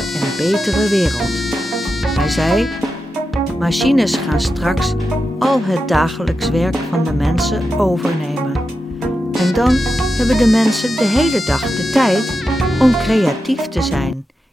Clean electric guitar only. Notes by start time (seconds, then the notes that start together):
0.22 muted clean electric guitar stroke
0.54 D#4
0.74 C#4
1.20 A#3
1.72 A#3
1.85 muted clean electric guitar stroke
2.05 C#4
2.18 F#4
2.51 E4
2.84 muted clean electric guitar stroke
3.16 D#4
3.36 C#4
3.81 A#3
4.34 A#3
4.47 muted clean electric guitar stroke
4.66 C#4
4.80 F#4
5.11 D#4
5.45 muted clean electric guitar stroke
5.77 C#4
5.96 B3
6.42 A#3
6.95 A#3
7.07 muted clean electric guitar stroke
7.27 B3
7.39 F4
7.72 D#4
8.05 muted clean electric guitar stroke
8.37 C#4
8.56 B3
9.02 A#3
9.54 A#3
9.67 muted clean electric guitar stroke
9.86 B3
10.00 F#4
10.32 D#4
10.65 muted clean electric guitar stroke
10.98 D#4
11.18 C#4
11.63 A#3
12.15 A#3
12.29 muted clean electric guitar stroke
12.48 C#4
12.61 F#4
12.94 F4
13.27 muted clean electric guitar stroke
13.59 D#4
13.79 C#4